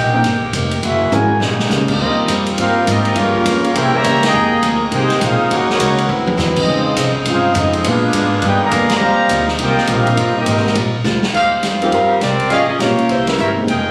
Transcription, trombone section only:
1.89 A#3 C4 D#4
2.58 A#3 C4 F4
2.88 A#3 C4 D#4
3.16 A#3 C#4 F4
3.74 A#3 E4 G4
3.93 E3 G3 A#3
4.22 C3 D#3 A#3
4.93 C4 D#4 G4
5.24 G#3 C4 F4
5.52 A#3 C#4 F#4
5.71 A#3 C#4 F#4
6.58 G#3 C4 D#4
7.28 G#3 C4 F4
7.57 G#3 C4 D#4
7.87 G#3 D4 F4
8.46 G4
8.64 D3 F3 A#3
8.92 C3 G3 A#3
9.59 A#3 C4 G4
9.89 A#3 C4 F4
10.08 A#3 C4 F4
10.37 A#3 C4 D#4

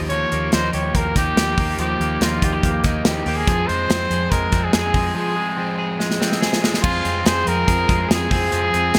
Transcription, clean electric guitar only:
Already playing: F3 A#3
0.11 F3
0.32 A#3
0.53 D#4
0.74 G4
0.96 A#3
1.16 D#4
1.37 G4
1.59 A#3
1.79 F3
2.01 A#3
2.21 D#4
2.42 F4
2.53 G4
2.64 A#3
2.85 D#4
3.06 G4
3.27 A#3
3.47 F3
3.68 G#3
3.89 C4
4.10 G#4
4.32 G#3
4.53 C4
4.73 G#4
4.94 G#3
5.14 F3
5.36 G#3
5.56 C4
5.78 G#4
5.99 G#3
6.20 C4
6.41 G#4
6.62 G#3
6.83 F3 G#4
7.05 C4
7.25 G#4
7.47 C4
7.67 G#4
7.88 G#3
8.08 G#4
8.30 C4
8.52 F3 G#4
8.73 C4
8.94 G#4

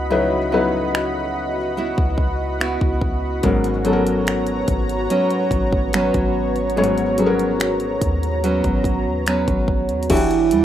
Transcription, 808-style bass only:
Already playing: C#2
1.98 C#2
2.81 C#2
3.44 G#1
4.68 G#1
5.51 G#1
6.14 G#1
8.02 D#2
8.65 G#1
9.06 D#2
9.48 G#1
9.89 D#2
10.10 E1
10.52 E2

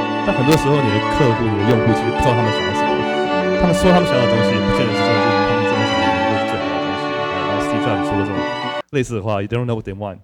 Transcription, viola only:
Already playing: D4
0.72 C#4
1.01 D4
1.30 E4
1.59 D4
1.74 F#4
1.87 D4
2.01 F#4
2.15 D4
2.30 F#4
2.44 D4
2.58 F#4
2.73 D4
2.86 F#4
2.99 D4
3.13 F#4
3.27 D4
3.41 F#4
3.54 D4
3.69 F#4
3.82 D4
3.95 F#4
4.09 D4
4.22 E4
4.35 D4
4.49 E4
4.62 D4
4.75 E4
4.89 D4
5.73 C#4
6.60 D4
8.35 D4
8.62 D4

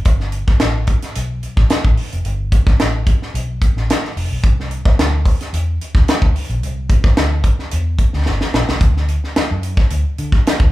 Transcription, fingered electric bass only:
0.06 G1
0.61 A1
1.16 B1
1.57 A1
1.71 muted fingered electric bass stroke
1.84 A1
2.13 F1
2.26 G1
2.80 A1
3.34 B1
3.76 A1
4.16 F1
4.31 B1
4.44 C2
4.99 D2
5.53 E2
5.95 D2
6.08 muted fingered electric bass stroke
6.22 D2
6.49 A#1
6.62 C2
7.18 D2
7.73 E2
8.14 D2
8.27 G1
8.54 A#1
8.69 C2
8.81 D2
9.37 muted fingered electric bass stroke
9.51 F#2
9.91 D2
10.19 D3
10.60 D2

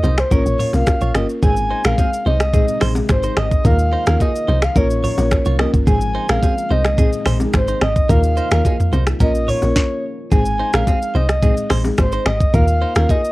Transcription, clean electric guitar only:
0.04 D#4 C5
0.32 C#4 A#4
0.59 F4 C#5
1.02 F4 C#5
1.15 G4 D#5
1.43 C4 G#4
1.70 D#4 C5
1.85 C#4 A#4
1.98 C4 G#4
2.26 D#4 C5
2.54 C4 G#4
2.82 D#4 C5
3.24 D#4 C5
3.37 G4 D#5
3.65 D#4 A#4
3.93 D#4 C5
4.07 C#4 A#4
4.20 D#4 G#4
4.48 D#4 C5
4.76 C#4 A#4
5.04 F4 C#5
5.46 F4 C#5
5.59 G4 D#5
5.87 C4 G#4
6.15 D#4 C5
6.29 C#4 A#4
6.43 C4 G#4
6.71 D#4 C5
6.98 C4 G#4
7.26 D#4 C5
7.68 D#4 C5
7.82 G4 D#5
8.09 D#4 A#4
8.37 D#4 C5
8.52 C#4 A#4
8.65 D#4 G#4
8.93 D#4 C5
9.20 C#4 A#4
9.48 F4 C#5
10.32 C4 G#4
10.59 D#4 C5
10.74 C#4 A#4
10.87 C4 G#4
11.15 D#4 C5
11.43 C4 G#4
11.70 D#4 C5
12.13 D#4 C5
12.26 G4 D#5
12.54 D#4 A#4
12.82 D#4 C5
12.96 C#4 A#4
13.09 D#4 G#4

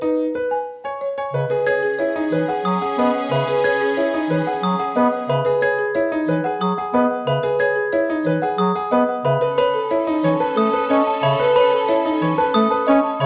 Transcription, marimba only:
0.01 B4
0.34 B4
0.51 G#5
0.84 G#5
1.01 C#5
1.18 G#5
1.34 D#5
1.50 B4
1.66 C#5
1.83 G#4
1.99 C#5
2.32 C#5
2.48 F#5
2.82 F#5
2.99 D#5
3.15 F#5
3.32 E5
3.48 B4
3.64 C#5
3.81 G#4
3.97 C#5
4.30 C#5
4.47 F#5
4.79 F#5
4.96 D#5
5.12 F#5
5.28 E5
5.45 B4
5.61 C#5
5.79 G#4
5.95 C#5
6.28 C#5
6.44 F#5
6.61 G#4
6.78 F#5
6.94 D#5
7.11 F#5
7.27 E5
7.43 B4
7.59 C#5
7.76 G#4
7.92 C#5
8.25 C#5
8.42 F#5
8.58 G#4
8.76 F#5
8.91 D#5
9.09 F#5
9.25 E5
9.41 B4
9.58 C#5
9.74 A4
9.91 C#5
10.23 C#5
10.41 A5
10.56 A4
10.73 A5
10.90 D#5
11.07 A5
11.23 E5
11.40 B4
11.56 C#5
11.72 A4
11.88 C#5
12.22 C#5
12.38 A5
12.54 A4
12.70 A5
12.87 D#5
13.04 A5
13.21 E5

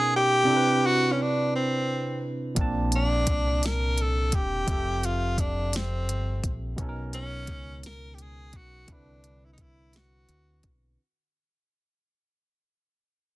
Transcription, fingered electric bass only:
2.57 A#1
3.27 C2
4.33 E1
4.68 F1
6.09 G1
6.44 A#1
6.79 B1
7.49 C#2
8.54 B1
8.89 C2
10.29 D2
10.65 B1

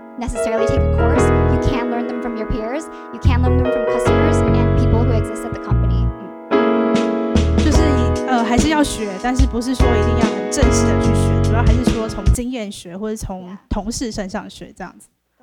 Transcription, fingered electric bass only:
0.77 D#1
1.18 E1
3.25 E1
4.07 F#1
4.47 F#1
5.52 muted fingered electric bass stroke
5.71 A#1
7.35 D#1
7.76 E1
9.81 E1
10.63 F#1
11.05 F#1
12.09 muted fingered electric bass stroke
12.28 A#1

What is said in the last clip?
necessarily take a course. You can learn them from your peers. You can learn them from customers and people who exist at the company. 嗯就是一呃还是要学，但是不是说一定要很正式的去学，主要还是说从经验学或者从同事身上学这样子。